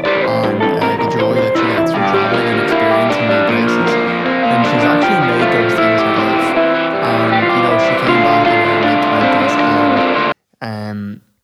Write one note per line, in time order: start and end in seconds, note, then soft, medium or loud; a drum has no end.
0.04 0.24 C3 medium
0.04 0.24 E3 loud
0.04 0.24 G3 loud
0.04 0.22 D5 medium
0.04 kick loud
0.04 snare loud
0.04 closed hi-hat medium
0.15 0.39 A1 medium
0.22 0.42 C3 medium
0.22 0.42 E3 medium
0.22 0.60 C5 medium
0.22 closed hi-hat medium
0.43 0.59 G2 loud
0.43 0.61 C3 medium
0.43 0.61 E3 medium
0.43 kick loud
0.43 closed hi-hat loud
0.60 0.70 G2 medium
0.60 0.80 C3 medium
0.60 0.80 E3 medium
0.60 0.81 A4 medium
0.60 closed hi-hat medium
0.72 0.80 E2 medium
0.81 1.05 C2 medium
0.81 0.99 C3 medium
0.81 0.99 E3 medium
0.81 0.98 A#4 medium
0.81 kick loud
0.81 snare loud
0.81 closed hi-hat medium
0.99 1.18 C3 medium
0.99 1.18 E3 medium
0.99 1.19 A#4 medium
0.99 closed hi-hat medium
1.10 1.18 C2 medium
1.19 1.37 C3 medium
1.19 1.38 E3 medium
1.19 1.35 C5 medium
1.19 kick medium
1.30 1.38 C3 medium
1.36 1.55 C2 medium
1.36 1.56 C3 medium
1.36 1.56 E3 medium
1.36 1.55 C5 medium
1.36 snare medium
1.55 1.74 E4 medium
1.55 1.85 D5 medium
1.55 kick loud
1.55 mid tom medium
1.59 1.76 C3 medium
1.59 1.77 E3 medium
1.59 1.77 G3 medium
1.77 1.94 C3 medium
1.77 1.95 E3 medium
1.77 1.97 E4 loud
1.77 floor tom medium
1.94 2.28 G1 medium
1.94 2.90 G2 medium
1.94 2.12 G4 loud
1.94 kick loud
1.94 crash loud
2.13 2.51 G3 medium
2.13 2.31 G4 loud
2.13 closed hi-hat medium
2.31 2.42 A#1 medium
2.31 2.70 A#3 medium
2.31 2.72 F4 loud
2.31 kick loud
2.31 snare medium
2.31 closed hi-hat medium
2.52 2.69 D2 medium
2.52 3.27 G3 medium
2.52 closed hi-hat medium
2.71 3.48 A#3 medium
2.71 3.08 E4 loud
2.71 kick loud
2.71 closed hi-hat medium
2.91 3.48 G4 medium
2.91 closed hi-hat medium
3.10 3.27 C2 medium
3.10 3.48 D4 medium
3.10 kick loud
3.10 snare loud
3.10 closed hi-hat loud
3.29 3.48 G3 medium
3.29 3.49 D4 loud
3.29 closed hi-hat medium
3.40 3.48 A1 medium
3.48 3.81 A#1 medium
3.48 4.44 A#2 medium
3.48 3.84 A#3 medium
3.48 kick loud
3.48 closed hi-hat medium
3.67 4.06 F3 medium
3.67 closed hi-hat medium
3.85 3.95 D2 medium
3.85 4.24 A#3 medium
3.85 kick loud
3.85 snare loud
3.85 closed hi-hat medium
4.06 4.22 F2 medium
4.06 4.83 F3 medium
4.06 closed hi-hat medium
4.18 snare soft
4.25 5.02 A#3 medium
4.25 4.45 C4 medium
4.25 kick loud
4.25 closed hi-hat loud
4.43 4.64 A#3 medium
4.43 5.01 F4 medium
4.43 closed hi-hat medium
4.64 4.79 D2 loud
4.64 5.02 D4 medium
4.64 4.81 D4 loud
4.64 kick loud
4.64 snare loud
4.64 closed hi-hat medium
4.83 5.02 F3 medium
4.83 5.02 D4 loud
4.83 closed hi-hat medium
4.92 5.00 G1 medium
5.01 5.33 F1 medium
5.01 5.21 F3 medium
5.01 5.41 G4 loud
5.01 kick loud
5.01 closed hi-hat loud
5.21 5.58 F3 medium
5.21 closed hi-hat medium
5.39 5.48 A1 medium
5.39 5.78 A3 medium
5.39 5.77 F4 loud
5.39 kick loud
5.39 snare loud
5.39 closed hi-hat loud
5.59 5.75 C2 medium
5.59 6.35 F3 medium
5.59 closed hi-hat medium
5.78 6.35 A3 medium
5.78 6.55 E4 loud
5.78 kick loud
5.78 closed hi-hat medium
5.98 6.36 G4 medium
5.98 closed hi-hat medium
6.16 6.24 F1 medium
6.16 7.68 C4 medium
6.16 kick loud
6.16 snare loud
6.16 closed hi-hat loud
6.35 6.51 E1 medium
6.35 6.53 E3 medium
6.35 closed hi-hat medium
6.55 6.73 E3 medium
6.55 7.33 E4 loud
6.74 7.10 E3 medium
6.93 7.30 G3 medium
7.11 7.87 E3 medium
7.31 8.07 G3 medium
7.31 7.41 G4 loud
7.42 7.70 F4 medium
7.49 8.06 G4 medium
7.68 8.06 C4 medium
7.68 7.96 E4 medium
7.88 8.07 E3 medium
8.07 8.54 D2 loud
8.07 8.44 D3 medium
8.07 8.44 A3 medium
8.07 8.45 D4 loud
8.07 8.45 F4 loud
8.07 kick loud
8.07 crash loud
8.26 closed hi-hat medium
8.45 8.64 D3 loud
8.45 8.63 A3 loud
8.45 8.64 D4 medium
8.45 8.65 F4 medium
8.45 8.84 F4 loud
8.45 kick loud
8.45 snare loud
8.45 closed hi-hat loud
8.64 8.71 D2 loud
8.64 8.82 D3 medium
8.64 8.83 A3 loud
8.64 8.83 D4 medium
8.64 8.84 F4 loud
8.64 closed hi-hat medium
8.75 8.82 D2 medium
8.82 9.20 D3 loud
8.82 9.20 A3 medium
8.82 9.22 D4 loud
8.82 9.20 D4 loud
8.82 9.22 F4 loud
8.82 kick loud
8.82 closed hi-hat loud
8.93 9.08 C2 medium
9.02 closed hi-hat medium
9.21 9.39 D3 medium
9.21 9.39 A3 medium
9.21 9.40 C4 medium
9.21 9.39 D4 medium
9.21 9.41 F4 loud
9.21 kick loud
9.21 snare loud
9.21 closed hi-hat loud
9.31 closed hi-hat medium
9.40 9.56 C2 medium
9.40 9.57 D3 loud
9.40 9.58 A3 medium
9.40 9.93 D4 medium
9.40 9.57 D4 loud
9.40 9.59 F4 medium
9.40 closed hi-hat medium
9.58 9.74 D2 loud
9.58 9.95 D3 loud
9.58 9.95 A#3 loud
9.58 9.96 D4 loud
9.58 9.97 F4 loud
9.58 kick loud
9.58 closed hi-hat loud
9.69 closed hi-hat medium
9.79 closed hi-hat medium
9.93 10.14 D3 loud
9.93 10.15 A#3 medium
9.93 10.12 C4 medium
9.93 kick loud
9.98 10.14 D4 loud
9.98 10.16 F4 loud
9.98 snare loud
9.98 closed hi-hat loud
10.15 10.24 D2 medium
10.15 10.32 D3 loud
10.15 10.32 A#3 medium
10.15 10.32 D4 loud
10.15 10.32 F4 medium
10.15 snare soft
10.15 closed hi-hat medium
10.26 10.32 D2 medium
10.26 closed hi-hat soft